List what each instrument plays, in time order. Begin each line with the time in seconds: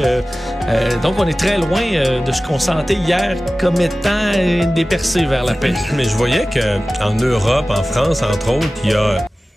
Already playing: string quartet B3 G#4
0.03 sub bass F1, upright piano F3, string quartet F3 G#3 C#4, synth arpeggio sound C#5, felt piano F5, kick, closed hi-hat
0.18 upright piano B3
0.32 upright piano F3, closed hi-hat
0.46 upright piano C#4, synth arpeggio sound B4
0.60 upright piano F3, synth arpeggio sound F4, felt piano F#5, kick, closed hi-hat
0.75 upright piano F4, synth arpeggio sound F4
0.89 upright piano F3, synth arpeggio sound B4, closed hi-hat
1.04 upright piano B3, synth arpeggio sound G#5
1.17 upright piano F3, synth arpeggio sound C#5, felt piano G#5, kick, closed hi-hat
1.32 upright piano C#4, synth arpeggio sound F5
1.47 upright piano F3, synth arpeggio sound C#5, closed hi-hat
1.61 synth arpeggio sound F4, upright piano F4, closed hi-hat
1.75 upright piano F3, synth arpeggio sound C#5, felt piano F5, kick, clap, closed hi-hat
1.90 upright piano B3
2.04 upright piano F3, closed hi-hat
2.18 upright piano C#4, synth arpeggio sound B4
2.32 upright piano F3, synth arpeggio sound F4, felt piano F#5, kick, closed hi-hat
2.47 upright piano B3, synth arpeggio sound F4
2.61 upright piano F3, synth arpeggio sound B4, closed hi-hat
2.75 upright piano C#4, synth arpeggio sound G#5
2.90 upright piano F3, synth arpeggio sound C#5, kick, closed hi-hat
3.04 upright piano F4, synth arpeggio sound F5
3.18 upright piano F3, synth arpeggio sound C#5, felt piano F5, closed hi-hat
3.33 upright piano B3, synth arpeggio sound F4
3.46 upright piano F3, felt piano C#5, synth arpeggio sound C#5, kick, closed hi-hat
3.62 upright piano C#4
3.74 upright piano F3, felt piano C#5, synth arpeggio sound F5, closed hi-hat
3.90 upright piano C#4, synth arpeggio sound C#5, closed hi-hat
4.04 upright piano C#4, synth arpeggio sound G#5, kick, clap, closed hi-hat
4.18 upright piano G#3, synth arpeggio sound B4
4.31 upright piano G#3, synth arpeggio sound B4, felt piano D5, closed hi-hat
4.47 upright piano G#3, synth arpeggio sound B4
4.60 sub bass F#1, upright piano E3, string quartet F#3 E4 G#4, synth arpeggio sound A4, felt piano E5, kick, closed hi-hat
4.75 upright piano G#3, synth arpeggio sound B4
4.90 upright piano E3, synth arpeggio sound A4, closed hi-hat
5.03 upright piano A3, synth arpeggio sound E4
5.17 upright piano E3, synth arpeggio sound A4, felt piano F#5, kick, closed hi-hat
5.33 upright piano B3
5.47 upright piano E3, closed hi-hat
5.61 upright piano G#3, synth arpeggio sound G#4
5.75 upright piano E3, synth arpeggio sound E4, felt piano G#5, kick, closed hi-hat
5.89 upright piano A3, synth arpeggio sound E4
6.04 upright piano E3, synth arpeggio sound G#4, closed hi-hat
6.18 upright piano B3, synth arpeggio sound C#5, closed hi-hat
6.31 upright piano E3, synth arpeggio sound A4, felt piano E5, kick, clap, closed hi-hat
6.47 upright piano G#3, synth arpeggio sound B4
6.61 upright piano E3, synth arpeggio sound A4, closed hi-hat
6.76 upright piano A3, synth arpeggio sound E4
6.88 upright piano E3, synth arpeggio sound A4, felt piano F#5, kick, closed hi-hat
7.05 upright piano G#3
7.19 upright piano E3, closed hi-hat
7.33 upright piano A3, synth arpeggio sound G#4
7.47 upright piano E3, synth arpeggio sound E4, kick, closed hi-hat
7.61 upright piano B3, synth arpeggio sound E4
7.73 upright piano E3, synth arpeggio sound G#4, felt piano E5, closed hi-hat
7.90 upright piano G#3, synth arpeggio sound C#5
8.02 upright piano E3, synth arpeggio sound A4, felt piano C#5, kick, closed hi-hat
8.19 upright piano A3, synth arpeggio sound B4
8.30 upright piano E3, synth arpeggio sound A4, felt piano B4, closed hi-hat
8.47 upright piano B3, synth arpeggio sound E4, closed hi-hat
8.61 upright piano E3, synth arpeggio sound A4, kick, clap, closed hi-hat
8.76 upright piano G#3
8.87 upright piano E3, felt piano C#5, closed hi-hat
9.04 upright piano A3, synth arpeggio sound G#4
9.16 sub bass F1, upright piano F3, string quartet G#3 B3 C#4, synth arpeggio sound F4, felt piano F5, kick, closed hi-hat
9.20 string quartet F3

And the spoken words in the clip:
Euh, euh, donc, on est très loin de ce qu'on sentait hier comme étant une des percées vers la paix. Mais je voyais que en Europe, en France, entre autres, il y a